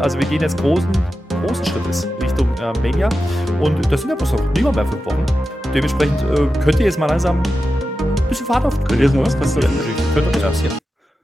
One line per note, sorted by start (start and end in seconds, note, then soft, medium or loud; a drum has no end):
0.00 0.20 F2 medium
0.00 0.20 C4 medium
0.00 0.58 C5 loud
0.00 closed hi-hat soft
0.22 0.38 F2 loud
0.22 0.38 F3 medium
0.22 snare loud
0.22 closed hi-hat medium
0.40 0.56 F2 medium
0.40 closed hi-hat soft
0.58 0.74 F2 medium
0.58 0.74 G#3 medium
0.58 closed hi-hat medium
0.76 0.92 F2 medium
0.76 0.93 C4 loud
0.76 closed hi-hat soft
0.94 1.10 F2 loud
0.94 1.11 F3 loud
0.94 kick loud
0.94 closed hi-hat medium
1.12 closed hi-hat soft
1.30 1.46 F2 medium
1.30 1.40 G#3 medium
1.30 1.78 C#5 loud
1.30 closed hi-hat medium
1.48 1.64 F2 medium
1.48 1.65 C4 medium
1.48 closed hi-hat soft
1.66 1.82 F2 loud
1.66 1.83 F3 medium
1.66 snare loud
1.66 closed hi-hat medium
1.78 1.99 C5 loud
1.84 2.00 F2 medium
1.84 closed hi-hat soft
2.03 2.19 G#3 medium
2.03 2.40 C5 medium
2.03 closed hi-hat soft
2.21 2.36 C2 medium
2.21 2.38 C4 loud
2.21 closed hi-hat soft
2.39 2.54 C2 loud
2.39 2.56 F3 loud
2.39 2.92 A#4 loud
2.39 kick loud
2.39 closed hi-hat medium
2.57 closed hi-hat soft
2.75 2.91 C2 medium
2.75 2.85 G#3 medium
2.75 closed hi-hat medium
2.93 3.09 C2 medium
2.93 3.09 C4 medium
2.93 3.01 G#4 medium
2.93 closed hi-hat soft
3.11 3.27 F2 loud
3.11 3.27 F3 medium
3.11 3.61 F4 medium
3.11 snare loud
3.11 closed hi-hat medium
3.29 3.45 F2 medium
3.29 closed hi-hat soft
3.47 3.63 F2 medium
3.47 3.63 G#3 medium
3.47 closed hi-hat medium
3.65 3.81 F2 medium
3.65 3.83 C4 loud
3.65 closed hi-hat soft
3.83 3.99 C2 loud
3.83 4.01 G3 loud
3.83 4.21 G4 loud
3.83 kick loud
3.83 closed hi-hat medium
4.01 closed hi-hat soft
4.19 4.35 C2 medium
4.19 4.29 C4 medium
4.19 4.57 G#4 loud
4.19 closed hi-hat medium
4.38 4.53 G1 medium
4.38 4.54 D#4 medium
4.38 closed hi-hat soft
4.56 4.71 C2 loud
4.56 4.72 G3 medium
4.56 5.29 A#4 loud
4.56 snare loud
4.56 closed hi-hat medium
4.74 4.89 C2 medium
4.74 closed hi-hat soft
4.92 5.08 C4 medium
4.92 closed hi-hat soft
5.10 5.26 C2 medium
5.10 5.27 D#4 loud
5.10 closed hi-hat soft
5.28 5.44 C2 loud
5.28 5.45 G3 loud
5.28 6.02 C5 loud
5.28 kick loud
5.28 closed hi-hat medium
5.46 closed hi-hat soft
5.64 5.80 C2 medium
5.64 5.74 C4 medium
5.64 closed hi-hat medium
5.82 5.98 C2 medium
5.82 5.98 D#4 medium
5.82 closed hi-hat soft
6.00 6.16 C2 loud
6.00 6.16 G3 medium
6.00 6.55 D#5 loud
6.00 snare loud
6.00 closed hi-hat medium
6.18 6.34 C2 medium
6.18 closed hi-hat soft
6.36 6.52 C2 loud
6.36 6.53 C4 medium
6.36 closed hi-hat medium
6.54 6.70 C2 medium
6.54 6.72 D#4 loud
6.54 closed hi-hat soft
6.72 6.88 C2 loud
6.72 6.90 G3 loud
6.72 7.06 C5 loud
6.72 kick loud
6.72 closed hi-hat medium
6.91 closed hi-hat soft
7.09 7.24 C2 medium
7.09 7.18 C4 medium
7.09 8.19 A#4 loud
7.09 closed hi-hat medium
7.27 7.43 C2 medium
7.27 7.43 D#4 medium
7.27 closed hi-hat soft
7.45 7.61 C2 loud
7.45 7.61 G3 medium
7.45 snare loud
7.45 closed hi-hat medium
7.63 7.79 C2 medium
7.63 closed hi-hat soft
7.81 7.97 C4 medium
7.81 closed hi-hat soft
7.99 8.15 G1 medium
7.99 8.16 D#4 loud
7.99 closed hi-hat soft
8.17 8.33 G1 loud
8.17 8.34 G3 loud
8.17 8.89 C5 loud
8.17 kick loud
8.17 closed hi-hat medium
8.35 closed hi-hat soft
8.53 8.69 G1 loud
8.53 8.63 C4 medium
8.53 closed hi-hat medium
8.71 8.87 G1 medium
8.71 8.87 D#4 medium
8.71 closed hi-hat soft
8.89 9.05 C2 loud
8.89 9.05 G3 medium
8.89 snare loud
8.89 closed hi-hat medium
9.07 9.23 C2 medium
9.07 closed hi-hat soft
9.07 high tom soft
9.26 9.41 C2 medium
9.26 9.42 C4 medium
9.26 9.63 C5 loud
9.26 closed hi-hat medium
9.26 mid tom medium
9.44 9.59 C2 medium
9.44 9.61 D#4 loud
9.44 closed hi-hat soft
9.44 mid tom medium
9.62 9.77 D#2 loud
9.62 10.79 D#3 medium
9.62 9.79 G#3 loud
9.62 10.79 A#3 medium
9.62 10.79 D#4 medium
9.62 10.79 G#4 loud
9.62 10.79 G#4 medium
9.62 10.34 A#4 loud
9.62 10.79 A#4 medium
9.62 10.79 D#5 medium
9.62 10.79 A#5 medium
9.62 kick loud
9.62 closed hi-hat medium
9.62 crash loud
9.98 10.14 D#2 medium
9.98 10.08 A#3 medium
9.98 open hi-hat medium
10.16 10.32 A#1 medium
10.16 10.32 D#4 medium
10.34 10.50 D#2 loud
10.34 10.50 G#3 medium
10.34 snare loud
10.34 clap loud
10.34 closed hi-hat loud
10.52 10.68 D#2 medium
10.70 10.79 A#3 medium
10.70 10.79 G#4 loud
10.70 open hi-hat medium